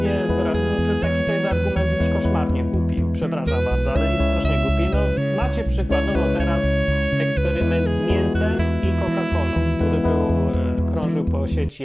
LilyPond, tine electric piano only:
<<
  \new Staff \with { instrumentName = "Tine electric piano" } { \time 4/4 \key e \major \tempo 4 = 123 <gis b e' b'>8 <gis b e' b'>4 r2 r8 | <gis b e' b'>8 <gis b e' b'>4 r2 r8 | <gis cis' e' cis''>8 <gis cis' e' cis''>4 r2 r8 | <gis cis' e' cis''>8 <gis cis' e' cis''>4 r2 <gis b e' b'>8~ |
<gis b e' b'>8 <gis b e' f' fis'>4 r2 r8 | <gis b e' b'>8 <gis b e' b'>4 r2 r8 | }
  \new Staff \with { instrumentName = "Tine electric piano" } { \clef bass \time 4/4 \key e \major e4 r2 r8 e8~ | e4 r2. | cis4. r2 r8 | cis4. r2 e8~ |
e4 r2 r8 e8~ | e4 r2. | }
>>